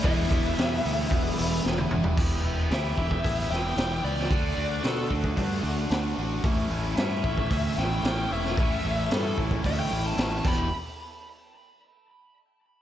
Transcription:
<<
  \new Staff \with { instrumentName = "Lead electric guitar" } { \time 4/4 \key e \dorian \tempo 4 = 112 e''2. r4 | r4 e''4. g''4 d''8~ | d''4 a'8 r2 r8 | r4 e''4. g''4 e''8~ |
e''4 a'8 r8 e''16 g''8 a''8. b''8 | r1 | }
  \new Staff \with { instrumentName = "Overdriven electric guitar" } { \time 4/4 \key e \dorian <e g b e'>8 <e g b e'>8 <e g b e'>8 <e g b e'>8 <e g b e'>8 <e g b e'>8 <e g b e'>8 <e g b e'>8 | <e b e' g'>8 <e b e' g'>8 <e b e' g'>8 <e b e' g'>8 <e b e' g'>8 <e b e' g'>8 <e b e' g'>8 <e b e' g'>8 | <d a d' fis'>8 <d a d' fis'>8 <d a d' fis'>8 <d a d' fis'>8 <d a d' fis'>8 <d a d' fis'>8 <d a d' fis'>8 <d a d' fis'>8 | <a, e a cis' e'>8 <a, e a cis' e'>8 <a, e a cis' e'>8 <a, e a cis' e'>8 <a, e a cis' e'>8 <a, e a cis' e'>8 <a, e a cis' e'>8 <a, e a cis' e'>8 |
<a, e a cis' e'>8 <a, e a cis' e'>8 <a, e a cis' e'>8 <a, e a cis' e'>8 <a, e a cis' e'>8 <a, e a cis' e'>8 <a, e a cis' e'>8 <e b e' g'>8 | r1 | }
  \new Staff \with { instrumentName = "Overdriven electric guitar" } { \clef bass \time 4/4 \key e \dorian <e, b, e>1 | r1 | r1 | r1 |
r1 | r1 | }
  \new Staff \with { instrumentName = "Fingered electric bass" } { \clef bass \time 4/4 \key e \dorian e,,8 e,,8 e,8 d,8 e,,8 e,,8 e,,8 e,,8 | e,,8 e,,8 d,8 e,,8 a,,8 e,,8 e,,8 cis,8 | d,8 d,8 b,8 d,8 g,8 d,8 d,8 a,,8 | a,,8 a,,8 g,8 a,,8 d,8 a,,8 a,,8 e,,8 |
a,,8 a,,8 g,8 a,,8 d,8 a,,8 a,,8 e,,8 | r1 | }
  \new DrumStaff \with { instrumentName = "Drums" } \drummode { \time 4/4 <hho bd>8 <hho bd>8 <hho sn>8 hho8 <hho bd>8 hho8 sn16 tommh16 toml16 tomfh16 | <cymc bd>4 <hho sn>8 bd16 bd16 <hho bd>8 sn8 <hho sn>8. sn16 | <hho bd>4 <hho sn>8 bd16 bd16 <hho bd>4 <hho sn>4 | <hho bd>4 <hho sn>8 bd16 bd16 <hho bd>8 sn8 <hho sn>8. sn16 |
<hho bd>4 <hho sn>8 bd16 bd16 <hho bd>4 <hho sn>8 <cymc bd>8 | r4 r4 r4 r4 | }
>>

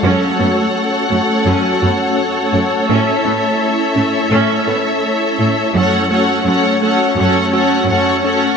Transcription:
<<
  \new Staff \with { instrumentName = "Violin section" } { \time 4/4 \key fis \minor \tempo 4 = 84 << { fis''1 | e''1 | fis''8 fis''8 fis''8 fis''8 fis''8 fis''8 fis''8 fis''8 | } \\ { cis''1~ | cis''1 | cis''8 cis''8 cis''8 cis''8 cis''8 cis''8 cis''8 cis''8 | } >> }
  \new Staff \with { instrumentName = "Analog synth pad" } { \time 4/4 \key fis \minor << { <a cis' cis''>1~ | <a cis' cis''>1 | <a cis' cis''>1 | } \\ { fis'1 | e'1 | fis'1 | } >> }
  \new Staff \with { instrumentName = "Viola section" } { \time 4/4 \key fis \minor << { a'1~ | a'1 | a'8 a'8 a'8 a'8 a'8 a'8 a'8 a'8 | } \\ { cis'8 b8 r8 a8 cis'8 b8 r8 a8 | cis'8 b8 r8 a8 cis'8 b8 r8 a8 | cis'8 cis'8 cis'8 cis'8 cis'8 cis'8 cis'8 cis'8 | } >> }
  \new Staff \with { instrumentName = "Synth arpeggio sound" } { \time 4/4 \key fis \minor fis8 a8 r8 a8 fis8 fis'8 r8 cis'8 | a8 cis'8 r8 cis'8 a8 a'8 r8 e'8 | fis8 a8 r8 a8 fis8 fis'8 r8 cis'8 | }
  \new Staff \with { instrumentName = "Cello section" } { \clef bass \time 4/4 \key fis \minor fis,8 fis,8 r8 fis,8 fis,8 fis,8 r8 fis,8 | a,8 a,8 r8 a,8 a,8 a,8 r8 a,8 | fis,4 fis,4 fis,4 fis,4 | }
>>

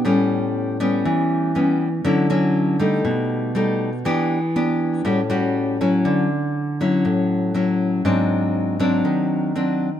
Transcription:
\new Staff \with { instrumentName = "Nylon-string guitar" } { \time 4/4 \key d \major \tempo 4 = 120 << { <g b cis'>4. <g b cis'>4. <g b cis'>8 r8 | <fis cis' e'>8 <fis cis' e'>4 <g a ees'>4. <g a dis'>8 r8 | <b d' g'>8 r8 <b d' g'>4 <g cis' fis'>8 <g cis' fis'>4 <fis cis' e'>8~ | <fis cis' e'>8 r4 <fis cis' e'>4. <fis cis' e'>4 |
<fis bis d'>4. <fis bis d'>4. <fis bis d'>8 r8 | } \\ { a,2 e2 | d2 b,2 | e2 a,2 | d2 a,2 |
gis,2 dis2 | } >> }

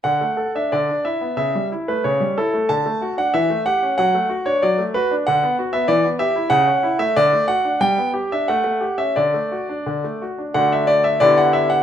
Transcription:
<<
  \new Staff \with { instrumentName = "Grand piano" } { \time 2/4 \key d \major \tempo 4 = 92 fis''8. e''16 d''8 e''8 | e''8. b'16 cis''8 a'8 | a''8. fis''16 e''8 fis''8 | fis''8. cis''16 d''8 b'8 |
fis''8. e''16 d''8 e''8 | fis''8. e''16 d''8 fis''8 | g''8. e''16 fis''8. e''16 | d''4. r8 |
fis''16 e''16 d''16 e''16 d''16 fis''16 e''16 fis''16 | }
  \new Staff \with { instrumentName = "Grand piano" } { \time 2/4 \key d \major d16 a16 a'16 d'16 d16 d'16 e'16 b16 | cis16 g16 e'16 a16 cis16 g16 e'16 a16 | d16 a16 fis'16 d'16 e16 a16 g'16 cis'16 | fis16 a16 fis'16 d'16 fis16 a16 fis'16 d'16 |
d16 b16 fis'16 b16 e16 b16 g'16 e'16 | cis16 cis'16 e'16 a16 d16 a16 fis'16 d'16 | g16 b16 g'16 d'16 a16 a16 g'16 cis'16 | d16 a16 fis'16 d'16 d16 a16 fis'16 d'16 |
<d a d' fis'>4 <d b e' g'>4 | }
>>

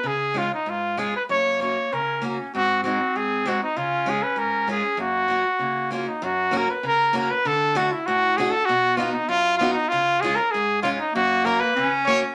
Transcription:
<<
  \new Staff \with { instrumentName = "Trumpet" } { \time 2/4 \key fis \major \tempo 4 = 97 gis'8 eis'16 dis'16 eis'8 gis'16 b'16 | cis''8 cis''8 ais'8 r8 | fis'8 fis'8 gis'8 fis'16 dis'16 | eis'8 gis'16 b'16 ais'8 gis'8 |
fis'4. eis'16 dis'16 | fis'8 ais'16 b'16 ais'8 ais'16 b'16 | a'8 fis'16 e'16 fis'8 gis'16 a'16 | fis'8 eis'16 dis'16 eis'8 eis'16 dis'16 |
eis'8 gis'16 ais'16 gis'8 eis'16 dis'16 | fis'8 ais'16 b'8 r16 cis''16 r16 | }
  \new Staff \with { instrumentName = "Steel-string acoustic guitar" } { \time 2/4 \key fis \major << { r8 <gis cis' eis'>8 r8 <gis cis' eis'>8 | r8 <ais cis' fis'>8 r8 <ais cis' fis'>8 | r8 <gis bis dis'>8 r8 <gis bis dis'>8 | r8 <gis cis' eis'>8 r8 <gis cis' eis'>8 |
r8 <ais cis' fis'>8 r8 <ais cis' fis'>8 | r8 <ais cis' fis'>8 r8 <ais cis' fis'>8 | r8 <a d' fis'>8 r8 <a d' fis'>8 | r8 <b dis' fis'>8 r8 <b dis' fis'>8 |
r8 <gis cis' eis'>8 r8 <gis cis' eis'>8 | r8 <ais cis' fis'>8 r8 <ais cis' fis'>8 | } \\ { cis4 gis,4 | fis,4 cis4 | gis,4 gis,4 | cis4 gis,4 |
fis,4 cis4 | fis,4 cis4 | d4 a,4 | b,4 fis,4 |
cis4 gis,4 | fis,4 cis4 | } >> }
  \new Staff \with { instrumentName = "Clarinet" } { \time 2/4 \key fis \major r2 | ais4 cis'4 | bis2 | cis'2 |
ais8 r8 ais4 | r2 | r2 | r2 |
r2 | ais4 cis'4 | }
>>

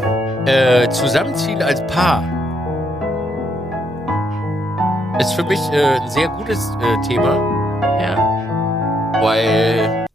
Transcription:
<<
  \new Staff \with { instrumentName = "Grand piano" } { \time 6/8 \key a \lydian \tempo 4. = 60 <a' cis''>4 <b' dis''>8 <cis'' e''>4 <cis'' e''>8 | <e'' gis''>4. <b' e''>4 <e'' gis''>8 | <gis'' b''>4 <fis'' a''>8 <dis'' gis''>4 <fis'' a''>8 | <gis'' cis'''>4 <gis'' b''>8 <gis' dis''>4 <cis'' eis''>8 |
<e'' a''>4 r8 <cis'' fis''>8 <cis'' e''>8 <cis'' e''>8 | }
  \new Staff \with { instrumentName = "Grand piano" } { \clef bass \time 6/8 \key a \lydian a,8 e8 cis'8 e'8 e4 | e,8 b,8 dis8 gis8 b,4 | gis,8 dis8 fis8 b8 dis4 | cis,8 gis,8 cis8 eis8 gis,4 |
a,8 e8 cis'8 e'8 e4 | }
>>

